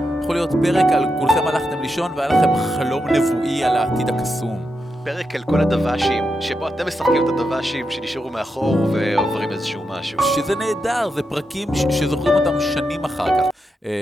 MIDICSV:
0, 0, Header, 1, 2, 480
1, 0, Start_track
1, 0, Key_signature, 2, "major"
1, 0, Tempo, 774194
1, 1438, Time_signature, 4, 2, 24, 8
1, 1920, Tempo, 795756
1, 5280, Tempo, 765306
1, 8315, End_track
2, 0, Start_track
2, 0, Title_t, "Grand piano"
2, 0, Program_c, 0, 0
2, 0, Control_c, 0, 64, 127
2, 0, Note_on_c, 0, 38, 60
2, 0, Note_on_c, 0, 50, 53
2, 0, Note_on_c, 0, 60, 55
2, 0, Note_on_c, 0, 62, 61
2, 0, Note_on_c, 0, 66, 59
2, 0, Note_on_c, 0, 74, 75
2, 302, Note_off_c, 0, 50, 0
2, 311, Note_on_c, 0, 50, 46
2, 323, Note_on_c, 0, 57, 44
2, 331, Note_on_c, 0, 64, 50
2, 456, Note_off_c, 0, 62, 0
2, 467, Note_on_c, 0, 78, 88
2, 470, Note_off_c, 0, 66, 0
2, 479, Note_on_c, 0, 66, 74
2, 489, Note_off_c, 0, 74, 0
2, 777, Note_off_c, 0, 78, 0
2, 784, Note_off_c, 0, 66, 0
2, 799, Note_on_c, 0, 81, 101
2, 807, Note_on_c, 0, 69, 66
2, 1259, Note_off_c, 0, 81, 0
2, 1263, Note_off_c, 0, 69, 0
2, 1428, Note_on_c, 0, 42, 53
2, 1428, Note_on_c, 0, 78, 98
2, 1431, Note_off_c, 0, 38, 0
2, 1435, Note_on_c, 0, 52, 46
2, 1436, Note_off_c, 0, 50, 0
2, 1437, Note_off_c, 0, 57, 0
2, 1438, Note_on_c, 0, 66, 82
2, 1442, Note_off_c, 0, 60, 0
2, 1446, Note_off_c, 0, 64, 0
2, 1446, Note_on_c, 0, 57, 48
2, 1447, Control_c, 0, 64, 0
2, 1549, Control_c, 0, 64, 127
2, 1894, Note_off_c, 0, 66, 0
2, 1912, Note_on_c, 0, 76, 80
2, 1923, Note_on_c, 0, 64, 63
2, 1929, Note_off_c, 0, 78, 0
2, 2225, Note_off_c, 0, 64, 0
2, 2233, Note_on_c, 0, 78, 80
2, 2246, Note_on_c, 0, 66, 64
2, 2252, Note_off_c, 0, 76, 0
2, 2388, Note_on_c, 0, 47, 41
2, 2394, Note_off_c, 0, 42, 0
2, 2397, Note_off_c, 0, 52, 0
2, 2400, Note_off_c, 0, 57, 0
2, 2400, Note_on_c, 0, 54, 39
2, 2405, Control_c, 0, 64, 0
2, 2410, Note_on_c, 0, 57, 41
2, 2418, Note_on_c, 0, 63, 48
2, 2525, Control_c, 0, 64, 127
2, 3186, Note_off_c, 0, 78, 0
2, 3193, Note_off_c, 0, 66, 0
2, 3358, Note_on_c, 0, 40, 48
2, 3364, Note_off_c, 0, 47, 0
2, 3364, Note_on_c, 0, 52, 45
2, 3370, Note_off_c, 0, 54, 0
2, 3375, Note_off_c, 0, 57, 0
2, 3377, Control_c, 0, 64, 0
2, 3378, Note_on_c, 0, 55, 42
2, 3379, Note_off_c, 0, 63, 0
2, 3388, Note_on_c, 0, 62, 55
2, 3497, Control_c, 0, 64, 127
2, 3681, Note_on_c, 0, 79, 82
2, 3696, Note_on_c, 0, 67, 58
2, 4275, Note_off_c, 0, 67, 0
2, 4283, Note_on_c, 0, 82, 66
2, 4305, Note_on_c, 0, 83, 84
2, 4310, Note_off_c, 0, 79, 0
2, 4315, Note_on_c, 0, 54, 36
2, 4318, Note_on_c, 0, 71, 66
2, 4319, Note_off_c, 0, 82, 0
2, 4321, Note_on_c, 0, 59, 35
2, 4331, Note_on_c, 0, 64, 43
2, 5243, Note_off_c, 0, 83, 0
2, 5247, Note_on_c, 0, 45, 49
2, 5249, Note_off_c, 0, 71, 0
2, 5259, Note_off_c, 0, 52, 0
2, 5268, Note_on_c, 0, 52, 47
2, 5272, Note_off_c, 0, 54, 0
2, 5273, Note_off_c, 0, 40, 0
2, 5275, Note_off_c, 0, 59, 0
2, 5280, Note_off_c, 0, 64, 0
2, 5283, Note_off_c, 0, 55, 0
2, 5286, Control_c, 0, 64, 0
2, 5288, Note_off_c, 0, 62, 0
2, 5293, Note_on_c, 0, 55, 48
2, 5318, Note_on_c, 0, 61, 54
2, 5404, Control_c, 0, 64, 127
2, 5600, Note_on_c, 0, 81, 75
2, 5612, Note_on_c, 0, 69, 62
2, 6215, Note_off_c, 0, 81, 0
2, 6221, Note_off_c, 0, 69, 0
2, 6232, Note_on_c, 0, 85, 90
2, 6247, Note_on_c, 0, 73, 69
2, 7168, Note_off_c, 0, 85, 0
2, 7170, Note_on_c, 0, 38, 50
2, 7175, Note_off_c, 0, 73, 0
2, 7183, Note_off_c, 0, 45, 0
2, 7194, Note_off_c, 0, 52, 0
2, 7196, Note_on_c, 0, 50, 49
2, 7206, Note_off_c, 0, 55, 0
2, 7206, Control_c, 0, 64, 0
2, 7216, Note_on_c, 0, 54, 49
2, 7219, Note_off_c, 0, 61, 0
2, 7240, Note_on_c, 0, 60, 60
2, 7320, Control_c, 0, 64, 127
2, 7533, Note_on_c, 0, 62, 66
2, 7533, Note_on_c, 0, 74, 101
2, 8138, Note_off_c, 0, 62, 0
2, 8161, Note_on_c, 0, 78, 91
2, 8167, Note_on_c, 0, 66, 73
2, 8182, Note_off_c, 0, 74, 0
2, 8315, Note_off_c, 0, 38, 0
2, 8315, Note_off_c, 0, 50, 0
2, 8315, Note_off_c, 0, 54, 0
2, 8315, Note_off_c, 0, 60, 0
2, 8315, Note_off_c, 0, 66, 0
2, 8315, Note_off_c, 0, 78, 0
2, 8315, End_track
0, 0, End_of_file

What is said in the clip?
יכול להיות פרק על כולכם הלכתם לישון והיה לכם חלום נבואי על העתיד הקסום. פרק על כל הדב"שים, שבו אתם משחקים את הדב"שים שנשארו מאחור ועוברים איזשהו משהו. שזה נהדר, זה פרקים ש- שזוכרים אותם שנים אחר כך. Uh,